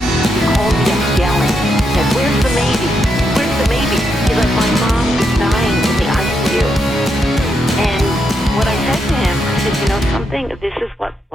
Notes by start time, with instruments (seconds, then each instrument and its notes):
Already playing: lead electric guitar F#4 F#5
0.07 picked electric bass E1, distorted electric guitar E2 B2 E3
0.23 picked electric bass G#1, distorted electric guitar E2 B2 E3, snare, open hi-hat
0.39 distorted electric guitar E2 B2 E3, lead electric guitar E4 E5
0.54 picked electric bass B1, distorted electric guitar E2 B2 E3, kick, open hi-hat
0.69 distorted electric guitar E2 B2 E3, lead electric guitar F#4 F#5, kick
0.85 picked electric bass C2, distorted electric guitar E2 B2 E3, lead electric guitar G#4 G#5, snare, open hi-hat
1.00 picked electric bass C#2, distorted electric guitar C#3 G#3 C#4, lead electric guitar G#4 G#5
1.16 picked electric bass C#2, distorted electric guitar C#3 G#3 C#4, kick, open hi-hat
1.30 picked electric bass C#2, distorted electric guitar C#3 G#3 C#4
1.41 lead electric guitar F#4 F#5
1.47 picked electric bass G#1, distorted electric guitar C#3 G#3 C#4, snare, open hi-hat
1.63 picked electric bass G#2, distorted electric guitar C#3 G#3 C#4, lead electric guitar G#4 G#5
1.78 picked electric bass C#2, distorted electric guitar C#3 G#3 C#4, kick, open hi-hat
1.93 picked electric bass C#2, distorted electric guitar C#3 G#3 C#4, lead electric guitar A4, kick
1.97 lead electric guitar A5
2.09 picked electric bass C#2, distorted electric guitar C#3 G#3 C#4, lead electric guitar G#4, snare, open hi-hat
2.14 lead electric guitar G#5
2.24 picked electric bass C#2, distorted electric guitar C#3 G#3 C#4
2.41 picked electric bass E1, distorted electric guitar E2 B2 E3, lead electric guitar E4 E5, kick, crash
2.56 picked electric bass E1, distorted electric guitar E2 B2 E3, lead electric guitar G#4
2.61 lead electric guitar G#5
2.70 picked electric bass G#1, distorted electric guitar E2 B2 E3, open hi-hat
2.75 snare
2.87 distorted electric guitar E2 B2 E3
3.02 picked electric bass B1, distorted electric guitar E2 B2 E3, lead electric guitar E4 E5, kick, open hi-hat
3.18 distorted electric guitar E2 B2 E3, kick
3.33 picked electric bass D#2, distorted electric guitar E2 B2 E3, snare, open hi-hat
3.49 picked electric bass C#2, distorted electric guitar C#3 G#3 C#4
3.65 picked electric bass C#2, distorted electric guitar C#3 G#3 C#4, lead electric guitar E4 E5, kick, open hi-hat
3.79 picked electric bass C#2, distorted electric guitar C#3 G#3 C#4, lead electric guitar D#4 D#5
3.94 picked electric bass G#1, distorted electric guitar C#3 G#3 C#4, lead electric guitar E4 E5, snare, open hi-hat
4.10 picked electric bass A#1, distorted electric guitar C#3 G#3 C#4, lead electric guitar D#4 D#5
4.25 picked electric bass B1, distorted electric guitar B2 F#3 B3, kick, open hi-hat
4.41 picked electric bass B1, distorted electric guitar B2 F#3 B3, kick
4.56 picked electric bass B1, distorted electric guitar B2 F#3 B3, snare
4.72 picked electric bass B1, distorted electric guitar B2 F#3 B3, snare
4.88 picked electric bass E1, distorted electric guitar E2 B2 E3, kick, crash
5.03 picked electric bass E1, distorted electric guitar E2 B2 E3
5.18 picked electric bass E1, distorted electric guitar E2 B2 E3, lead electric guitar G4, open hi-hat
5.22 snare
5.35 picked electric bass E1, distorted electric guitar E2 B2 E3, lead electric guitar E4, kick
5.50 picked electric bass E1, distorted electric guitar E2 B2 E3, lead electric guitar G4, kick, open hi-hat
5.66 picked electric bass B1, distorted electric guitar E2 B2 E3, lead electric guitar B4
5.81 picked electric bass D#2, distorted electric guitar E2 B2 E3, snare, open hi-hat
5.86 lead electric guitar G4
5.97 picked electric bass C#2, distorted electric guitar C#3 G#3 C#4, lead electric guitar A4, kick
6.13 picked electric bass C#2, distorted electric guitar C#3 G#3 C#4, kick, open hi-hat
6.17 lead electric guitar B4
6.28 picked electric bass C#2, distorted electric guitar C#3 G#3 C#4
6.32 lead electric guitar A4
6.44 picked electric bass C#2, distorted electric guitar C#3 G#3 C#4, lead electric guitar B4, snare, open hi-hat
6.59 picked electric bass C#2, distorted electric guitar C#3 G#3 C#4, lead electric guitar C#5, kick
6.74 picked electric bass C#2, distorted electric guitar C#3 G#3 C#4, kick, open hi-hat
6.89 picked electric bass G#2, distorted electric guitar C#3 G#3 C#4
7.06 picked electric bass C#2, distorted electric guitar C#3 G#3 C#4, snare, open hi-hat
7.22 distorted electric guitar C#3 G#3 C#4, picked electric bass C#3, kick
7.36 picked electric bass E1, distorted electric guitar E2 B2 E3, kick, open hi-hat
7.52 picked electric bass E1, distorted electric guitar E2 B2 E3
7.68 picked electric bass E1, distorted electric guitar E2 B2 E3, snare, open hi-hat
7.84 picked electric bass E1, distorted electric guitar E2 B2 E3, lead electric guitar G5, kick
7.99 picked electric bass E1, distorted electric guitar E2 B2 E3, lead electric guitar B5, kick, open hi-hat
8.15 picked electric bass B1, distorted electric guitar E2 B2 E3, lead electric guitar B5
8.29 picked electric bass B1, distorted electric guitar E2 B2 E3, snare, open hi-hat
8.46 picked electric bass C#2, distorted electric guitar C#3 G#3 C#4, kick
8.61 picked electric bass C#2, distorted electric guitar C#3 G#3 C#4, kick, open hi-hat
8.77 picked electric bass C#2, distorted electric guitar C#3 G#3 C#4
8.93 picked electric bass C#2, distorted electric guitar C#3 G#3 C#4, snare, open hi-hat
9.08 picked electric bass C#2, distorted electric guitar C#3 G#3 C#4, kick
9.24 picked electric bass C#2, distorted electric guitar C#3 G#3 C#4, kick, open hi-hat
9.39 picked electric bass G#2, distorted electric guitar C#3 G#3 C#4
9.54 picked electric bass C#2, distorted electric guitar C#3 G#3 C#4, snare
9.69 distorted electric guitar C#3 G#3 C#4, picked electric bass C#3
9.73 snare
9.85 picked electric bass E1, distorted electric guitar E2 B2 E3, kick, snare
10.01 picked electric bass E1, distorted electric guitar E2 B2 E3, kick, crash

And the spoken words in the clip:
And he called me up yelling and he said, Where's the maybe? Where's the maybe? He's like, My mom is dying in the ICU. And what I said to him, I said, you know something, this is what